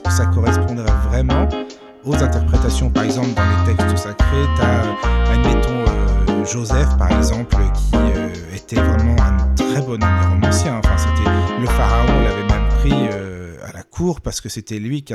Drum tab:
CC |------------------------------------------------|x-----------------------------------------------|------------------------------------------------|------------------------------------------------|
HH |x-----x--x--x-----x--x--x-----x--x--------------|---x--x--x--x--x--x--x--x--x--x--x--x--x--x--x--|x--x--x--x--x--x--x--x--x--x--x--x--x--x--x--x--|x--x--x--x--x--x--x--x--x--x--x--x--x--x--x--x--|
SD |------------r-----------------------o-o---o-o-o-|------------r-----------------------r-----------|---------r--r-----------------------r-----r-----|------------r-----------------------r-----------|
BD |------------o-----------------------o-----------|------------o-----------------------o-----------|------------o-----------------------o-----------|------------o-----------------------o-----------|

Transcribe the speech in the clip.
que ça correspondrait vraiment aux interprétations, par exemple dans les textes sacrés, tu as, euh, admettons, euh, Joseph, par exemple, qui euh, était vraiment un très bon oniromancien. Enfin, c'était le pharaon l'avait même pris à la cour parce que c'était lui qui